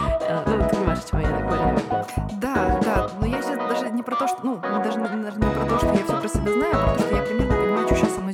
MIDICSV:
0, 0, Header, 1, 8, 480
1, 0, Start_track
1, 0, Tempo, 521739
1, 1147, Time_signature, 4, 2, 24, 8
1, 7613, End_track
2, 0, Start_track
2, 0, Title_t, "Clean electric guitar"
2, 0, Program_c, 0, 27
2, 0, Note_on_c, 0, 64, 101
2, 136, Note_off_c, 0, 64, 0
2, 186, Note_on_c, 0, 64, 74
2, 193, Note_on_c, 0, 71, 83
2, 198, Note_on_c, 0, 75, 91
2, 344, Note_off_c, 0, 64, 0
2, 348, Note_off_c, 0, 71, 0
2, 350, Note_off_c, 0, 75, 0
2, 555, Note_on_c, 0, 76, 63
2, 560, Note_on_c, 0, 71, 54
2, 565, Note_on_c, 0, 64, 54
2, 653, Note_off_c, 0, 64, 0
2, 657, Note_off_c, 0, 71, 0
2, 659, Note_off_c, 0, 76, 0
2, 799, Note_on_c, 0, 76, 77
2, 802, Note_on_c, 0, 71, 78
2, 807, Note_on_c, 0, 64, 60
2, 890, Note_off_c, 0, 64, 0
2, 895, Note_off_c, 0, 71, 0
2, 906, Note_off_c, 0, 76, 0
2, 1382, Note_on_c, 0, 66, 85
2, 1390, Note_on_c, 0, 71, 86
2, 1394, Note_on_c, 0, 75, 89
2, 1543, Note_off_c, 0, 66, 0
2, 1547, Note_off_c, 0, 71, 0
2, 1548, Note_off_c, 0, 75, 0
2, 1752, Note_on_c, 0, 78, 81
2, 1760, Note_on_c, 0, 71, 62
2, 1764, Note_on_c, 0, 66, 67
2, 1849, Note_off_c, 0, 66, 0
2, 1852, Note_off_c, 0, 71, 0
2, 1865, Note_off_c, 0, 78, 0
2, 2343, Note_on_c, 0, 66, 78
2, 2349, Note_on_c, 0, 71, 85
2, 2355, Note_on_c, 0, 78, 81
2, 2473, Note_off_c, 0, 78, 0
2, 2474, Note_off_c, 0, 71, 0
2, 2503, Note_off_c, 0, 66, 0
2, 2717, Note_on_c, 0, 75, 84
2, 2722, Note_on_c, 0, 71, 76
2, 2728, Note_on_c, 0, 66, 68
2, 2813, Note_off_c, 0, 66, 0
2, 2817, Note_off_c, 0, 71, 0
2, 2820, Note_off_c, 0, 75, 0
2, 3303, Note_on_c, 0, 66, 72
2, 3307, Note_on_c, 0, 71, 86
2, 3314, Note_on_c, 0, 75, 84
2, 3463, Note_off_c, 0, 66, 0
2, 3465, Note_off_c, 0, 71, 0
2, 3469, Note_off_c, 0, 75, 0
2, 3785, Note_on_c, 0, 66, 88
2, 3788, Note_on_c, 0, 71, 82
2, 3793, Note_on_c, 0, 75, 105
2, 3910, Note_off_c, 0, 75, 0
2, 3918, Note_off_c, 0, 71, 0
2, 3977, Note_off_c, 0, 66, 0
2, 4268, Note_on_c, 0, 66, 67
2, 4273, Note_on_c, 0, 71, 89
2, 4280, Note_on_c, 0, 75, 84
2, 4396, Note_off_c, 0, 75, 0
2, 4402, Note_off_c, 0, 71, 0
2, 4426, Note_off_c, 0, 66, 0
2, 4642, Note_on_c, 0, 78, 84
2, 4650, Note_on_c, 0, 71, 80
2, 4654, Note_on_c, 0, 66, 60
2, 4739, Note_off_c, 0, 66, 0
2, 4743, Note_off_c, 0, 71, 0
2, 4755, Note_off_c, 0, 78, 0
2, 5228, Note_on_c, 0, 64, 82
2, 5236, Note_on_c, 0, 71, 85
2, 5238, Note_on_c, 0, 75, 92
2, 5418, Note_off_c, 0, 64, 0
2, 5422, Note_off_c, 0, 71, 0
2, 5423, Note_off_c, 0, 75, 0
2, 5599, Note_on_c, 0, 76, 79
2, 5608, Note_on_c, 0, 71, 78
2, 5612, Note_on_c, 0, 64, 72
2, 5695, Note_off_c, 0, 64, 0
2, 5699, Note_off_c, 0, 71, 0
2, 5711, Note_off_c, 0, 76, 0
2, 6181, Note_on_c, 0, 64, 72
2, 6188, Note_on_c, 0, 71, 93
2, 6194, Note_on_c, 0, 76, 91
2, 6317, Note_off_c, 0, 76, 0
2, 6319, Note_off_c, 0, 71, 0
2, 6341, Note_off_c, 0, 64, 0
2, 6560, Note_on_c, 0, 75, 64
2, 6564, Note_on_c, 0, 71, 69
2, 6570, Note_on_c, 0, 64, 70
2, 6655, Note_off_c, 0, 64, 0
2, 6659, Note_off_c, 0, 71, 0
2, 6660, Note_off_c, 0, 75, 0
2, 7140, Note_on_c, 0, 64, 83
2, 7147, Note_on_c, 0, 71, 82
2, 7152, Note_on_c, 0, 75, 77
2, 7300, Note_off_c, 0, 64, 0
2, 7303, Note_off_c, 0, 71, 0
2, 7305, Note_off_c, 0, 75, 0
2, 7613, End_track
3, 0, Start_track
3, 0, Title_t, "Alto saxophone"
3, 0, Program_c, 1, 65
3, 5473, Note_on_c, 1, 64, 87
3, 5916, Note_off_c, 1, 64, 0
3, 5940, Note_on_c, 1, 68, 106
3, 6194, Note_on_c, 1, 73, 96
3, 6208, Note_off_c, 1, 68, 0
3, 6426, Note_off_c, 1, 73, 0
3, 6431, Note_on_c, 1, 71, 92
3, 6911, Note_on_c, 1, 68, 103
3, 6925, Note_off_c, 1, 71, 0
3, 7144, Note_on_c, 1, 66, 98
3, 7158, Note_off_c, 1, 68, 0
3, 7613, Note_off_c, 1, 66, 0
3, 7613, End_track
4, 0, Start_track
4, 0, Title_t, "Tonewheel organ"
4, 0, Program_c, 2, 16
4, 421, Note_on_c, 2, 52, 80
4, 421, Note_on_c, 2, 56, 72
4, 424, Note_on_c, 2, 59, 83
4, 426, Note_on_c, 2, 61, 69
4, 483, Note_on_c, 2, 63, 86
4, 491, Note_off_c, 2, 61, 0
4, 809, Note_off_c, 2, 52, 0
4, 809, Note_off_c, 2, 56, 0
4, 811, Note_off_c, 2, 59, 0
4, 840, Note_off_c, 2, 63, 0
4, 1138, Note_on_c, 2, 54, 79
4, 1138, Note_on_c, 2, 58, 76
4, 1141, Note_on_c, 2, 59, 80
4, 1144, Note_on_c, 2, 63, 97
4, 1641, Note_off_c, 2, 54, 0
4, 1641, Note_off_c, 2, 58, 0
4, 1643, Note_off_c, 2, 59, 0
4, 1644, Note_off_c, 2, 63, 0
4, 2340, Note_on_c, 2, 54, 90
4, 2340, Note_on_c, 2, 58, 77
4, 2342, Note_on_c, 2, 59, 75
4, 2345, Note_on_c, 2, 61, 94
4, 2729, Note_off_c, 2, 54, 0
4, 2729, Note_off_c, 2, 58, 0
4, 2730, Note_off_c, 2, 59, 0
4, 2732, Note_off_c, 2, 61, 0
4, 3061, Note_on_c, 2, 54, 80
4, 3063, Note_on_c, 2, 58, 77
4, 3066, Note_on_c, 2, 59, 85
4, 3066, Note_on_c, 2, 63, 99
4, 3563, Note_off_c, 2, 54, 0
4, 3563, Note_off_c, 2, 58, 0
4, 3565, Note_off_c, 2, 59, 0
4, 3565, Note_off_c, 2, 63, 0
4, 4259, Note_on_c, 2, 54, 84
4, 4261, Note_on_c, 2, 58, 74
4, 4263, Note_on_c, 2, 59, 80
4, 4266, Note_on_c, 2, 61, 80
4, 4648, Note_off_c, 2, 54, 0
4, 4649, Note_off_c, 2, 58, 0
4, 4650, Note_off_c, 2, 59, 0
4, 4652, Note_off_c, 2, 61, 0
4, 4980, Note_on_c, 2, 52, 96
4, 4982, Note_on_c, 2, 56, 83
4, 4984, Note_on_c, 2, 59, 87
4, 4985, Note_on_c, 2, 63, 98
4, 5481, Note_off_c, 2, 52, 0
4, 5482, Note_off_c, 2, 56, 0
4, 5483, Note_off_c, 2, 59, 0
4, 5483, Note_off_c, 2, 63, 0
4, 6178, Note_on_c, 2, 52, 72
4, 6181, Note_on_c, 2, 56, 68
4, 6183, Note_on_c, 2, 59, 66
4, 6185, Note_on_c, 2, 63, 82
4, 6567, Note_off_c, 2, 52, 0
4, 6568, Note_off_c, 2, 56, 0
4, 6569, Note_off_c, 2, 59, 0
4, 6570, Note_off_c, 2, 63, 0
4, 6897, Note_on_c, 2, 52, 81
4, 6898, Note_on_c, 2, 56, 73
4, 6900, Note_on_c, 2, 59, 75
4, 6903, Note_on_c, 2, 63, 90
4, 7398, Note_off_c, 2, 52, 0
4, 7398, Note_off_c, 2, 56, 0
4, 7400, Note_off_c, 2, 59, 0
4, 7401, Note_off_c, 2, 63, 0
4, 7613, End_track
5, 0, Start_track
5, 0, Title_t, "Slap bass"
5, 0, Program_c, 3, 36
5, 429, Note_on_c, 3, 37, 84
5, 617, Note_off_c, 3, 37, 0
5, 804, Note_on_c, 3, 35, 85
5, 886, Note_off_c, 3, 35, 0
5, 1043, Note_on_c, 3, 31, 86
5, 1148, Note_off_c, 3, 31, 0
5, 1148, Note_on_c, 3, 32, 99
5, 1443, Note_off_c, 3, 32, 0
5, 1516, Note_on_c, 3, 35, 86
5, 1602, Note_off_c, 3, 35, 0
5, 1762, Note_on_c, 3, 44, 92
5, 1845, Note_off_c, 3, 44, 0
5, 1998, Note_on_c, 3, 32, 89
5, 2083, Note_off_c, 3, 32, 0
5, 2350, Note_on_c, 3, 39, 74
5, 2538, Note_off_c, 3, 39, 0
5, 2723, Note_on_c, 3, 44, 87
5, 2806, Note_off_c, 3, 44, 0
5, 2961, Note_on_c, 3, 31, 70
5, 3045, Note_off_c, 3, 31, 0
5, 4987, Note_on_c, 3, 37, 101
5, 5282, Note_off_c, 3, 37, 0
5, 5360, Note_on_c, 3, 40, 87
5, 5444, Note_off_c, 3, 40, 0
5, 5602, Note_on_c, 3, 49, 103
5, 5685, Note_off_c, 3, 49, 0
5, 5841, Note_on_c, 3, 37, 89
5, 5924, Note_off_c, 3, 37, 0
5, 6189, Note_on_c, 3, 32, 77
5, 6376, Note_off_c, 3, 32, 0
5, 6563, Note_on_c, 3, 49, 101
5, 6644, Note_off_c, 3, 49, 0
5, 6803, Note_on_c, 3, 36, 76
5, 6884, Note_off_c, 3, 36, 0
5, 6907, Note_on_c, 3, 37, 107
5, 7012, Note_off_c, 3, 37, 0
5, 7276, Note_on_c, 3, 40, 96
5, 7360, Note_off_c, 3, 40, 0
5, 7613, End_track
6, 0, Start_track
6, 0, Title_t, "Muted clean electric guitar strokes"
6, 81, Note_on_c, 9, 29, 42
6, 173, Note_off_c, 9, 29, 0
6, 426, Note_on_c, 9, 29, 36
6, 518, Note_off_c, 9, 29, 0
6, 664, Note_on_c, 9, 29, 42
6, 756, Note_off_c, 9, 29, 0
6, 901, Note_on_c, 9, 29, 40
6, 993, Note_off_c, 9, 29, 0
6, 1037, Note_on_c, 9, 29, 49
6, 1129, Note_off_c, 9, 29, 0
6, 1621, Note_on_c, 9, 29, 35
6, 1713, Note_off_c, 9, 29, 0
6, 1860, Note_on_c, 9, 29, 41
6, 1952, Note_off_c, 9, 29, 0
6, 1999, Note_on_c, 9, 29, 36
6, 2091, Note_off_c, 9, 29, 0
6, 2108, Note_on_c, 9, 29, 46
6, 2200, Note_off_c, 9, 29, 0
6, 2237, Note_on_c, 9, 29, 38
6, 2329, Note_off_c, 9, 29, 0
6, 2476, Note_on_c, 9, 29, 41
6, 2568, Note_off_c, 9, 29, 0
6, 2586, Note_on_c, 9, 29, 37
6, 2678, Note_off_c, 9, 29, 0
6, 2824, Note_on_c, 9, 29, 44
6, 2916, Note_off_c, 9, 29, 0
6, 2964, Note_on_c, 9, 29, 58
6, 3056, Note_off_c, 9, 29, 0
6, 3543, Note_on_c, 9, 29, 45
6, 3635, Note_off_c, 9, 29, 0
6, 3678, Note_on_c, 9, 29, 52
6, 3770, Note_off_c, 9, 29, 0
6, 3921, Note_on_c, 9, 29, 40
6, 4013, Note_off_c, 9, 29, 0
6, 4160, Note_on_c, 9, 29, 48
6, 4252, Note_off_c, 9, 29, 0
6, 4408, Note_on_c, 9, 29, 37
6, 4500, Note_off_c, 9, 29, 0
6, 4515, Note_on_c, 9, 29, 43
6, 4607, Note_off_c, 9, 29, 0
6, 4751, Note_on_c, 9, 29, 45
6, 4843, Note_off_c, 9, 29, 0
6, 4884, Note_on_c, 9, 29, 39
6, 4976, Note_off_c, 9, 29, 0
6, 5468, Note_on_c, 9, 29, 47
6, 5560, Note_off_c, 9, 29, 0
6, 5706, Note_on_c, 9, 29, 43
6, 5798, Note_off_c, 9, 29, 0
6, 5842, Note_on_c, 9, 29, 47
6, 5934, Note_off_c, 9, 29, 0
6, 5945, Note_on_c, 9, 29, 44
6, 6037, Note_off_c, 9, 29, 0
6, 6082, Note_on_c, 9, 29, 54
6, 6174, Note_off_c, 9, 29, 0
6, 6321, Note_on_c, 9, 29, 36
6, 6413, Note_off_c, 9, 29, 0
6, 6424, Note_on_c, 9, 29, 43
6, 6516, Note_off_c, 9, 29, 0
6, 6666, Note_on_c, 9, 29, 45
6, 6758, Note_off_c, 9, 29, 0
6, 6800, Note_on_c, 9, 29, 48
6, 6892, Note_off_c, 9, 29, 0
6, 7383, Note_on_c, 9, 29, 48
6, 7475, Note_off_c, 9, 29, 0
6, 7520, Note_on_c, 9, 29, 40
6, 7612, Note_off_c, 9, 29, 0
6, 7613, End_track
7, 0, Start_track
7, 0, Title_t, "Muted slap bass strokes"
7, 668, Note_on_c, 9, 29, 49
7, 760, Note_off_c, 9, 29, 0
7, 2243, Note_on_c, 9, 29, 46
7, 2335, Note_off_c, 9, 29, 0
7, 5469, Note_on_c, 9, 29, 44
7, 5561, Note_off_c, 9, 29, 0
7, 6085, Note_on_c, 9, 29, 49
7, 6177, Note_off_c, 9, 29, 0
7, 7518, Note_on_c, 9, 29, 46
7, 7610, Note_off_c, 9, 29, 0
7, 7613, End_track
8, 0, Start_track
8, 0, Title_t, "Drums"
8, 76, Note_on_c, 9, 36, 81
8, 168, Note_off_c, 9, 36, 0
8, 185, Note_on_c, 9, 42, 84
8, 277, Note_off_c, 9, 42, 0
8, 323, Note_on_c, 9, 38, 34
8, 415, Note_off_c, 9, 38, 0
8, 430, Note_on_c, 9, 42, 78
8, 522, Note_off_c, 9, 42, 0
8, 557, Note_on_c, 9, 36, 101
8, 565, Note_on_c, 9, 38, 39
8, 649, Note_off_c, 9, 36, 0
8, 657, Note_off_c, 9, 38, 0
8, 667, Note_on_c, 9, 42, 90
8, 668, Note_on_c, 9, 38, 100
8, 759, Note_off_c, 9, 42, 0
8, 760, Note_off_c, 9, 38, 0
8, 802, Note_on_c, 9, 36, 94
8, 894, Note_off_c, 9, 36, 0
8, 909, Note_on_c, 9, 38, 34
8, 911, Note_on_c, 9, 42, 83
8, 1001, Note_off_c, 9, 38, 0
8, 1003, Note_off_c, 9, 42, 0
8, 1041, Note_on_c, 9, 36, 87
8, 1133, Note_off_c, 9, 36, 0
8, 1145, Note_on_c, 9, 36, 93
8, 1145, Note_on_c, 9, 42, 80
8, 1237, Note_off_c, 9, 36, 0
8, 1237, Note_off_c, 9, 42, 0
8, 1382, Note_on_c, 9, 42, 62
8, 1474, Note_off_c, 9, 42, 0
8, 1517, Note_on_c, 9, 36, 73
8, 1609, Note_off_c, 9, 36, 0
8, 1623, Note_on_c, 9, 42, 68
8, 1629, Note_on_c, 9, 38, 104
8, 1715, Note_off_c, 9, 42, 0
8, 1721, Note_off_c, 9, 38, 0
8, 1861, Note_on_c, 9, 42, 64
8, 1953, Note_off_c, 9, 42, 0
8, 1997, Note_on_c, 9, 36, 78
8, 2089, Note_off_c, 9, 36, 0
8, 2106, Note_on_c, 9, 42, 84
8, 2198, Note_off_c, 9, 42, 0
8, 2245, Note_on_c, 9, 38, 34
8, 2337, Note_off_c, 9, 38, 0
8, 2349, Note_on_c, 9, 42, 74
8, 2441, Note_off_c, 9, 42, 0
8, 2476, Note_on_c, 9, 36, 99
8, 2484, Note_on_c, 9, 38, 37
8, 2568, Note_off_c, 9, 36, 0
8, 2576, Note_off_c, 9, 38, 0
8, 2588, Note_on_c, 9, 42, 90
8, 2590, Note_on_c, 9, 38, 103
8, 2680, Note_off_c, 9, 42, 0
8, 2682, Note_off_c, 9, 38, 0
8, 2722, Note_on_c, 9, 36, 85
8, 2814, Note_off_c, 9, 36, 0
8, 2831, Note_on_c, 9, 38, 32
8, 2832, Note_on_c, 9, 42, 95
8, 2923, Note_off_c, 9, 38, 0
8, 2924, Note_off_c, 9, 42, 0
8, 2961, Note_on_c, 9, 36, 86
8, 2968, Note_on_c, 9, 42, 50
8, 3053, Note_off_c, 9, 36, 0
8, 3060, Note_off_c, 9, 42, 0
8, 4986, Note_on_c, 9, 36, 98
8, 4986, Note_on_c, 9, 49, 92
8, 5078, Note_off_c, 9, 36, 0
8, 5078, Note_off_c, 9, 49, 0
8, 5228, Note_on_c, 9, 42, 61
8, 5320, Note_off_c, 9, 42, 0
8, 5358, Note_on_c, 9, 36, 76
8, 5366, Note_on_c, 9, 38, 36
8, 5450, Note_off_c, 9, 36, 0
8, 5458, Note_off_c, 9, 38, 0
8, 5466, Note_on_c, 9, 42, 79
8, 5472, Note_on_c, 9, 38, 107
8, 5558, Note_off_c, 9, 42, 0
8, 5564, Note_off_c, 9, 38, 0
8, 5597, Note_on_c, 9, 42, 47
8, 5689, Note_off_c, 9, 42, 0
8, 5704, Note_on_c, 9, 42, 71
8, 5796, Note_off_c, 9, 42, 0
8, 5839, Note_on_c, 9, 36, 93
8, 5931, Note_off_c, 9, 36, 0
8, 5949, Note_on_c, 9, 42, 89
8, 6041, Note_off_c, 9, 42, 0
8, 6087, Note_on_c, 9, 38, 38
8, 6179, Note_off_c, 9, 38, 0
8, 6194, Note_on_c, 9, 42, 82
8, 6286, Note_off_c, 9, 42, 0
8, 6319, Note_on_c, 9, 36, 100
8, 6328, Note_on_c, 9, 38, 36
8, 6411, Note_off_c, 9, 36, 0
8, 6420, Note_off_c, 9, 38, 0
8, 6433, Note_on_c, 9, 42, 85
8, 6434, Note_on_c, 9, 38, 108
8, 6525, Note_off_c, 9, 42, 0
8, 6526, Note_off_c, 9, 38, 0
8, 6563, Note_on_c, 9, 36, 84
8, 6655, Note_off_c, 9, 36, 0
8, 6673, Note_on_c, 9, 38, 34
8, 6674, Note_on_c, 9, 42, 81
8, 6765, Note_off_c, 9, 38, 0
8, 6766, Note_off_c, 9, 42, 0
8, 6802, Note_on_c, 9, 36, 93
8, 6810, Note_on_c, 9, 42, 46
8, 6894, Note_off_c, 9, 36, 0
8, 6902, Note_off_c, 9, 42, 0
8, 6904, Note_on_c, 9, 42, 87
8, 6906, Note_on_c, 9, 36, 106
8, 6996, Note_off_c, 9, 42, 0
8, 6998, Note_off_c, 9, 36, 0
8, 7144, Note_on_c, 9, 42, 60
8, 7236, Note_off_c, 9, 42, 0
8, 7276, Note_on_c, 9, 36, 90
8, 7283, Note_on_c, 9, 38, 34
8, 7368, Note_off_c, 9, 36, 0
8, 7375, Note_off_c, 9, 38, 0
8, 7382, Note_on_c, 9, 42, 69
8, 7388, Note_on_c, 9, 38, 120
8, 7474, Note_off_c, 9, 42, 0
8, 7480, Note_off_c, 9, 38, 0
8, 7512, Note_on_c, 9, 42, 51
8, 7604, Note_off_c, 9, 42, 0
8, 7613, End_track
0, 0, End_of_file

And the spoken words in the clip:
Э, ну, ты понимаешь, о чем я говорю, наверное. Да, да. Но я сейчас даже не про то, что, ну, даже не про то, что я все про себя знаю, а про то, что я примерно понимаю, что сейчас со мной